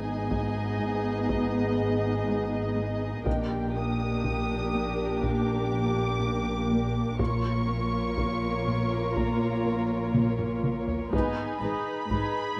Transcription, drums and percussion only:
0, 0, Header, 1, 2, 480
1, 0, Start_track
1, 0, Tempo, 983607
1, 1590, Time_signature, 4, 2, 24, 8
1, 6148, End_track
2, 0, Start_track
2, 0, Title_t, "Taiko and cinematic ensemble drums"
2, 150, Note_on_c, 9, 41, 59
2, 199, Note_off_c, 9, 41, 0
2, 630, Note_on_c, 9, 41, 66
2, 679, Note_off_c, 9, 41, 0
2, 1591, Note_on_c, 9, 41, 78
2, 1640, Note_off_c, 9, 41, 0
2, 2070, Note_on_c, 9, 41, 65
2, 2118, Note_off_c, 9, 41, 0
2, 2552, Note_on_c, 9, 41, 62
2, 2601, Note_off_c, 9, 41, 0
2, 3511, Note_on_c, 9, 41, 80
2, 3560, Note_off_c, 9, 41, 0
2, 3990, Note_on_c, 9, 41, 71
2, 4039, Note_off_c, 9, 41, 0
2, 4471, Note_on_c, 9, 41, 66
2, 4520, Note_off_c, 9, 41, 0
2, 4949, Note_on_c, 9, 47, 71
2, 4998, Note_off_c, 9, 47, 0
2, 5069, Note_on_c, 9, 45, 63
2, 5118, Note_off_c, 9, 45, 0
2, 5190, Note_on_c, 9, 47, 71
2, 5239, Note_off_c, 9, 47, 0
2, 5308, Note_on_c, 9, 43, 70
2, 5357, Note_off_c, 9, 43, 0
2, 5431, Note_on_c, 9, 41, 77
2, 5480, Note_off_c, 9, 41, 0
2, 5910, Note_on_c, 9, 41, 60
2, 5958, Note_off_c, 9, 41, 0
2, 6148, End_track
0, 0, End_of_file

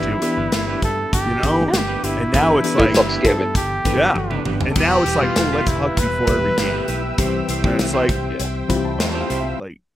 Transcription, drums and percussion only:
0, 0, Header, 1, 2, 480
1, 0, Start_track
1, 0, Tempo, 606061
1, 1851, Time_signature, 4, 2, 24, 8
1, 7602, End_track
2, 0, Start_track
2, 0, Title_t, "Drums"
2, 173, Note_on_c, 9, 42, 73
2, 252, Note_off_c, 9, 42, 0
2, 413, Note_on_c, 9, 42, 80
2, 415, Note_on_c, 9, 38, 98
2, 492, Note_off_c, 9, 42, 0
2, 494, Note_off_c, 9, 38, 0
2, 653, Note_on_c, 9, 36, 87
2, 654, Note_on_c, 9, 42, 71
2, 732, Note_off_c, 9, 36, 0
2, 733, Note_off_c, 9, 42, 0
2, 895, Note_on_c, 9, 36, 87
2, 898, Note_on_c, 9, 42, 82
2, 974, Note_off_c, 9, 36, 0
2, 978, Note_off_c, 9, 42, 0
2, 1135, Note_on_c, 9, 36, 84
2, 1135, Note_on_c, 9, 42, 75
2, 1214, Note_off_c, 9, 42, 0
2, 1215, Note_off_c, 9, 36, 0
2, 1375, Note_on_c, 9, 38, 103
2, 1375, Note_on_c, 9, 42, 78
2, 1454, Note_off_c, 9, 38, 0
2, 1454, Note_off_c, 9, 42, 0
2, 1614, Note_on_c, 9, 42, 57
2, 1693, Note_off_c, 9, 42, 0
2, 1852, Note_on_c, 9, 42, 82
2, 1854, Note_on_c, 9, 36, 99
2, 1931, Note_off_c, 9, 42, 0
2, 1933, Note_off_c, 9, 36, 0
2, 2090, Note_on_c, 9, 42, 75
2, 2170, Note_off_c, 9, 42, 0
2, 2214, Note_on_c, 9, 36, 84
2, 2293, Note_off_c, 9, 36, 0
2, 2330, Note_on_c, 9, 42, 71
2, 2333, Note_on_c, 9, 38, 101
2, 2410, Note_off_c, 9, 42, 0
2, 2412, Note_off_c, 9, 38, 0
2, 2572, Note_on_c, 9, 36, 86
2, 2573, Note_on_c, 9, 42, 72
2, 2651, Note_off_c, 9, 36, 0
2, 2652, Note_off_c, 9, 42, 0
2, 2812, Note_on_c, 9, 36, 88
2, 2813, Note_on_c, 9, 42, 83
2, 2891, Note_off_c, 9, 36, 0
2, 2893, Note_off_c, 9, 42, 0
2, 3050, Note_on_c, 9, 42, 72
2, 3052, Note_on_c, 9, 36, 78
2, 3129, Note_off_c, 9, 42, 0
2, 3131, Note_off_c, 9, 36, 0
2, 3292, Note_on_c, 9, 48, 50
2, 3371, Note_off_c, 9, 48, 0
2, 3411, Note_on_c, 9, 47, 48
2, 3491, Note_off_c, 9, 47, 0
2, 3528, Note_on_c, 9, 45, 76
2, 3607, Note_off_c, 9, 45, 0
2, 3648, Note_on_c, 9, 43, 76
2, 3727, Note_off_c, 9, 43, 0
2, 3766, Note_on_c, 9, 49, 85
2, 3770, Note_on_c, 9, 36, 100
2, 3845, Note_off_c, 9, 49, 0
2, 3849, Note_off_c, 9, 36, 0
2, 4007, Note_on_c, 9, 42, 76
2, 4086, Note_off_c, 9, 42, 0
2, 4244, Note_on_c, 9, 42, 79
2, 4247, Note_on_c, 9, 38, 100
2, 4323, Note_off_c, 9, 42, 0
2, 4326, Note_off_c, 9, 38, 0
2, 4487, Note_on_c, 9, 42, 73
2, 4489, Note_on_c, 9, 36, 88
2, 4566, Note_off_c, 9, 42, 0
2, 4568, Note_off_c, 9, 36, 0
2, 4729, Note_on_c, 9, 42, 85
2, 4730, Note_on_c, 9, 36, 88
2, 4808, Note_off_c, 9, 42, 0
2, 4809, Note_off_c, 9, 36, 0
2, 4967, Note_on_c, 9, 42, 75
2, 4971, Note_on_c, 9, 36, 85
2, 5046, Note_off_c, 9, 42, 0
2, 5050, Note_off_c, 9, 36, 0
2, 5209, Note_on_c, 9, 42, 82
2, 5210, Note_on_c, 9, 38, 109
2, 5288, Note_off_c, 9, 42, 0
2, 5289, Note_off_c, 9, 38, 0
2, 5448, Note_on_c, 9, 42, 60
2, 5528, Note_off_c, 9, 42, 0
2, 5688, Note_on_c, 9, 42, 84
2, 5690, Note_on_c, 9, 36, 102
2, 5767, Note_off_c, 9, 42, 0
2, 5769, Note_off_c, 9, 36, 0
2, 5929, Note_on_c, 9, 42, 77
2, 6008, Note_off_c, 9, 42, 0
2, 6051, Note_on_c, 9, 36, 81
2, 6130, Note_off_c, 9, 36, 0
2, 6170, Note_on_c, 9, 42, 79
2, 6173, Note_on_c, 9, 38, 97
2, 6249, Note_off_c, 9, 42, 0
2, 6252, Note_off_c, 9, 38, 0
2, 6407, Note_on_c, 9, 42, 72
2, 6408, Note_on_c, 9, 36, 86
2, 6487, Note_off_c, 9, 36, 0
2, 6487, Note_off_c, 9, 42, 0
2, 6649, Note_on_c, 9, 42, 84
2, 6728, Note_off_c, 9, 42, 0
2, 6888, Note_on_c, 9, 42, 80
2, 6889, Note_on_c, 9, 36, 80
2, 6967, Note_off_c, 9, 42, 0
2, 6968, Note_off_c, 9, 36, 0
2, 7128, Note_on_c, 9, 38, 107
2, 7128, Note_on_c, 9, 42, 79
2, 7207, Note_off_c, 9, 38, 0
2, 7207, Note_off_c, 9, 42, 0
2, 7367, Note_on_c, 9, 42, 60
2, 7446, Note_off_c, 9, 42, 0
2, 7602, End_track
0, 0, End_of_file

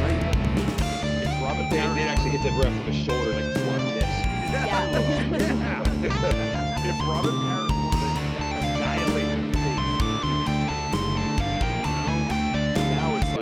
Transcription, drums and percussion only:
0, 0, Header, 1, 2, 480
1, 0, Start_track
1, 0, Key_signature, -1, "minor"
1, 0, Tempo, 460476
1, 828, Time_signature, 4, 2, 24, 8
1, 13926, End_track
2, 0, Start_track
2, 0, Title_t, "Drums"
2, 104, Note_on_c, 9, 45, 93
2, 208, Note_off_c, 9, 45, 0
2, 223, Note_on_c, 9, 45, 93
2, 328, Note_off_c, 9, 45, 0
2, 347, Note_on_c, 9, 36, 108
2, 451, Note_off_c, 9, 36, 0
2, 465, Note_on_c, 9, 43, 88
2, 569, Note_off_c, 9, 43, 0
2, 594, Note_on_c, 9, 38, 105
2, 698, Note_off_c, 9, 38, 0
2, 708, Note_on_c, 9, 38, 101
2, 812, Note_off_c, 9, 38, 0
2, 813, Note_on_c, 9, 49, 105
2, 813, Note_on_c, 9, 57, 56
2, 821, Note_on_c, 9, 36, 103
2, 917, Note_off_c, 9, 49, 0
2, 917, Note_off_c, 9, 57, 0
2, 925, Note_off_c, 9, 36, 0
2, 1298, Note_on_c, 9, 57, 60
2, 1402, Note_off_c, 9, 57, 0
2, 1777, Note_on_c, 9, 57, 64
2, 1788, Note_on_c, 9, 38, 117
2, 1881, Note_off_c, 9, 57, 0
2, 1892, Note_off_c, 9, 38, 0
2, 2259, Note_on_c, 9, 36, 89
2, 2263, Note_on_c, 9, 57, 59
2, 2363, Note_off_c, 9, 36, 0
2, 2367, Note_off_c, 9, 57, 0
2, 2738, Note_on_c, 9, 36, 99
2, 2739, Note_on_c, 9, 57, 52
2, 2842, Note_off_c, 9, 36, 0
2, 2843, Note_off_c, 9, 57, 0
2, 3227, Note_on_c, 9, 57, 49
2, 3331, Note_off_c, 9, 57, 0
2, 3699, Note_on_c, 9, 57, 59
2, 3710, Note_on_c, 9, 38, 115
2, 3804, Note_off_c, 9, 57, 0
2, 3814, Note_off_c, 9, 38, 0
2, 4179, Note_on_c, 9, 57, 59
2, 4180, Note_on_c, 9, 36, 93
2, 4284, Note_off_c, 9, 36, 0
2, 4284, Note_off_c, 9, 57, 0
2, 4419, Note_on_c, 9, 36, 93
2, 4524, Note_off_c, 9, 36, 0
2, 4664, Note_on_c, 9, 57, 59
2, 4768, Note_off_c, 9, 57, 0
2, 5139, Note_on_c, 9, 57, 58
2, 5243, Note_off_c, 9, 57, 0
2, 5619, Note_on_c, 9, 57, 64
2, 5630, Note_on_c, 9, 38, 118
2, 5724, Note_off_c, 9, 57, 0
2, 5734, Note_off_c, 9, 38, 0
2, 6101, Note_on_c, 9, 36, 84
2, 6104, Note_on_c, 9, 57, 65
2, 6205, Note_off_c, 9, 36, 0
2, 6208, Note_off_c, 9, 57, 0
2, 6580, Note_on_c, 9, 36, 103
2, 6580, Note_on_c, 9, 57, 56
2, 6684, Note_off_c, 9, 36, 0
2, 6684, Note_off_c, 9, 57, 0
2, 7061, Note_on_c, 9, 57, 56
2, 7165, Note_off_c, 9, 57, 0
2, 7437, Note_on_c, 9, 38, 31
2, 7541, Note_on_c, 9, 57, 55
2, 7542, Note_off_c, 9, 38, 0
2, 7552, Note_on_c, 9, 38, 110
2, 7646, Note_off_c, 9, 57, 0
2, 7656, Note_off_c, 9, 38, 0
2, 8018, Note_on_c, 9, 57, 62
2, 8019, Note_on_c, 9, 36, 87
2, 8122, Note_off_c, 9, 57, 0
2, 8123, Note_off_c, 9, 36, 0
2, 8260, Note_on_c, 9, 36, 107
2, 8265, Note_on_c, 9, 57, 89
2, 8364, Note_off_c, 9, 36, 0
2, 8369, Note_off_c, 9, 57, 0
2, 8501, Note_on_c, 9, 57, 55
2, 8605, Note_off_c, 9, 57, 0
2, 8981, Note_on_c, 9, 57, 55
2, 9085, Note_off_c, 9, 57, 0
2, 9347, Note_on_c, 9, 38, 32
2, 9451, Note_off_c, 9, 38, 0
2, 9455, Note_on_c, 9, 57, 66
2, 9466, Note_on_c, 9, 38, 111
2, 9559, Note_off_c, 9, 57, 0
2, 9570, Note_off_c, 9, 38, 0
2, 9938, Note_on_c, 9, 57, 67
2, 9941, Note_on_c, 9, 36, 91
2, 10042, Note_off_c, 9, 57, 0
2, 10045, Note_off_c, 9, 36, 0
2, 10419, Note_on_c, 9, 57, 62
2, 10422, Note_on_c, 9, 36, 109
2, 10523, Note_off_c, 9, 57, 0
2, 10526, Note_off_c, 9, 36, 0
2, 10907, Note_on_c, 9, 57, 56
2, 11011, Note_off_c, 9, 57, 0
2, 11387, Note_on_c, 9, 57, 56
2, 11398, Note_on_c, 9, 38, 114
2, 11492, Note_off_c, 9, 57, 0
2, 11502, Note_off_c, 9, 38, 0
2, 11860, Note_on_c, 9, 57, 57
2, 11862, Note_on_c, 9, 36, 94
2, 11965, Note_off_c, 9, 57, 0
2, 11966, Note_off_c, 9, 36, 0
2, 12102, Note_on_c, 9, 36, 101
2, 12206, Note_off_c, 9, 36, 0
2, 12342, Note_on_c, 9, 57, 53
2, 12446, Note_off_c, 9, 57, 0
2, 12818, Note_on_c, 9, 57, 56
2, 12922, Note_off_c, 9, 57, 0
2, 13293, Note_on_c, 9, 57, 64
2, 13304, Note_on_c, 9, 38, 110
2, 13398, Note_off_c, 9, 57, 0
2, 13408, Note_off_c, 9, 38, 0
2, 13780, Note_on_c, 9, 36, 93
2, 13781, Note_on_c, 9, 57, 65
2, 13884, Note_off_c, 9, 36, 0
2, 13885, Note_off_c, 9, 57, 0
2, 13926, End_track
0, 0, End_of_file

